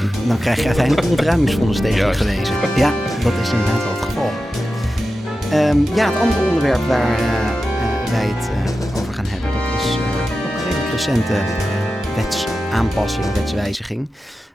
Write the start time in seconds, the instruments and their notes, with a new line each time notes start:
Already playing: upright bass G2, upright piano D5
0.13 upright bass D2, steel-string acoustic guitar A#2 G3 C4 D4, saxophone section D3 A#3 C4 G4, hi-hat pedal, ride
0.43 ride
0.57 upright bass C2, steel-string acoustic guitar C3 G3 A#3 D#4, upright piano D#3 A#3 D4, ride
0.88 snare
1.01 upright bass A#1, steel-string acoustic guitar C3 G3 A#3 D#4, snare, hi-hat pedal, ride
1.31 kick, ride
1.46 upright bass F1, steel-string acoustic guitar F2 D#3 A3 D4, upright piano D#3 G3 A3 D4, high tom
1.61 high tom
1.74 saxophone section D#3 A3 D4 G4, floor tom
1.90 upright bass G1, steel-string acoustic guitar F2 D#3 A3 D4, snare, hi-hat pedal
2.20 kick, crash
2.34 upright bass A#1, steel-string acoustic guitar A#2 G3 C4 D4, trombone section G3 D4 G4, trumpet section F4 C5 D5 G5
2.49 snare
2.64 snare
2.77 upright bass D2, steel-string acoustic guitar A#2 G3 C4 D4, hi-hat pedal, ride
3.08 snare, ride
3.21 upright bass F2, steel-string acoustic guitar A#2 G3 C4 D4, trombone section G3 D4 F4, trumpet section C5 F5, ride
3.25 trumpet section D4 G4
3.49 saxophone section D3 A#3 C4 G4
3.64 upright bass G2, steel-string acoustic guitar A#2 G3 C4 D4, hi-hat pedal, ride
3.96 ride
4.08 upright bass A2, steel-string acoustic guitar A2 G3 A#3 C#4, ride
4.12 trombone section E3 G3 C#4, trumpet section A#3 E4 G4 C#5
4.39 muted upright bass stroke
4.52 steel-string acoustic guitar A2 G3 A#3 C#4, upright bass A#2, trombone section E3 G3 C#4, snare, hi-hat pedal, ride
4.58 trumpet section A#3 E4 G4 C#5
4.83 kick, ride
4.96 upright bass A2, steel-string acoustic guitar A2 G3 A#3 C#4, ride
5.25 saxophone section G3 A#3 C#4 A4
5.41 upright bass G2, steel-string acoustic guitar A2 G3 A#3 C#4, hi-hat pedal, ride
5.72 kick, ride
5.85 upright bass F2, steel-string acoustic guitar D3 A3 C4 F4, trombone section A3 C4 G4, ride
5.90 trumpet section F4 C5 D5 G5
6.16 ride
6.29 upright bass D#2, steel-string acoustic guitar D3 A3 C4 F4, hi-hat pedal, ride
6.61 ride
6.73 upright bass D2, steel-string acoustic guitar D3 A3 C4 F4, trombone section A3 C4 F4, ride
6.77 trumpet section D4 A4 C5 F5
7.02 saxophone section F3 C4 D4 A4
7.17 upright bass C2, steel-string acoustic guitar D3 A3 C4 F4, hi-hat pedal, ride
7.48 ride
7.61 upright bass C#2, steel-string acoustic guitar C#3 G3 B3 F4, trombone section G#3 B3 G4, trumpet section F4 B4 C#5 G5, ride
8.05 upright bass A#1, steel-string acoustic guitar C#3 G3 B3 F4, trombone section G#3 B3 F4, trumpet section C#4 G#4 B4 F5, hi-hat pedal, ride
8.36 saxophone section F3 B3 C#4 G4
8.49 upright bass B1, steel-string acoustic guitar C#3 G3 B3 F4
8.65 snare
8.80 snare
8.94 upright bass C#2, steel-string acoustic guitar C#3 G3 B3 F4, snare, hi-hat pedal
9.25 kick, crash
9.38 upright bass C2, steel-string acoustic guitar C3 D#3 A#3 D4, trombone section D#3 G3 C4
9.43 trumpet section A#4 D#5 G5 C6
9.83 upright bass A#1, steel-string acoustic guitar C3 D#3 A#3 D4, hi-hat pedal, ride
10.13 saxophone section D#3 C4 D4 A#4, ride
10.26 upright bass D2, steel-string acoustic guitar C3 D#3 A#3 D4, trombone section G3 A#3 D#4, trumpet section G4 D5 D#5 A#5, ride
10.57 snare
10.70 upright bass D#2, steel-string acoustic guitar C3 D#3 A#3 D4, saxophone section D#3 C4 D4 A#4, hi-hat pedal, ride
11.01 ride
11.14 upright bass F2, trombone section C3 D#3 A3, steel-string acoustic guitar F3 A3 D#4 G4, trumpet section G4 C5 D#5 A5, ride
11.46 snare
11.58 upright bass G2, steel-string acoustic guitar F3 A3 D#4 G4, saxophone section G3 D#4 F4 A4, hi-hat pedal, ride
12.03 upright bass D#2, steel-string acoustic guitar F3 A3 D#4 G4, trombone section C4 D#4 G4, trumpet section D#4 A4 C5 G5, ride
12.19 snare
12.32 snare
12.47 upright bass F2, steel-string acoustic guitar F3 A3 D#4 G4, snare, hi-hat pedal, ride
12.77 kick, ride
12.91 upright bass A#1, steel-string acoustic guitar A#2 G3 C4 D4, saxophone section G3 C4 D4 A#4, trombone section G3 D4, trumpet section F4 C5 D5 G5, ride
13.21 snare
13.34 upright bass D2, steel-string acoustic guitar A#2 G3 C4 D4, hi-hat pedal, ride
13.65 ride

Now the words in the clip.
dan krijg je uiteindelijk een ontruimingsvonnis tegen je gewezen. Ja, dat is inderdaad wel het geval. Ehm, ja, het andere onderwerp waar eh, eh, wij het eh, over gaan hebben, dat is ook een redelijk recente wetsaanpassing, wetswijziging.